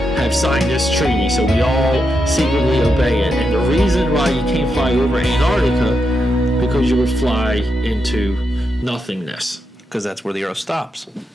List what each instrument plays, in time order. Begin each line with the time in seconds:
Already playing: sub bass F#1, overdriven electric guitar F#2 C#3 E3 A#3 C#4 A#4, string machine E3 F#3 C#4 A#4, clean electric guitar C#4, electric slide guitar C#5
0.17 sub bass C#2, clean electric guitar D#4, tambourine
0.61 clean electric guitar C#4, electric slide guitar C#5, snare, tambourine
1.04 sub bass B1, clean electric guitar B3, electric slide guitar F#5, floor tom, tambourine
1.48 sub bass C#2, overdriven electric guitar C#3 E3 C#4 E4 G#4, string machine C#3 G#4, clean electric guitar C#4, electric slide guitar E5, floor tom, tambourine
1.94 clean electric guitar E4, electric slide guitar D#5
2.16 floor tom
2.38 sub bass C#2, overdriven electric guitar E3 C#4 E4, clean electric guitar D#4, electric slide guitar C#5, snare, tambourine
2.42 overdriven electric guitar G#4
2.85 clean electric guitar D#4, kick, floor tom, tambourine
3.03 electric slide guitar B4
3.30 sub bass B1, overdriven electric guitar B2 F#3 B3 D#4, string machine F#3 B3 D#4, clean electric guitar C#4, electric slide guitar B4, tambourine
3.78 sub bass F#1, clean electric guitar D#4, kick, tambourine
4.26 clean electric guitar C#4, snare, tambourine
4.73 sub bass A#1, clean electric guitar B3, overdriven electric guitar D#4 A#4, floor tom, tambourine
4.77 overdriven electric guitar B3
5.19 overdriven electric guitar B2
5.24 sub bass B1, string machine B2 B3 D#4 A#5, overdriven electric guitar F#3 B3, clean electric guitar B3, electric slide guitar B4, kick, crash
5.28 clean electric guitar D#4 F#4, overdriven electric guitar D#4
5.36 clean electric guitar B4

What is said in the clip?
have signed this treaty. So we all secretly obey it. And the reason why you can't fly over Antarctica because you would fly into nothingness. Because that's where the Earth stops.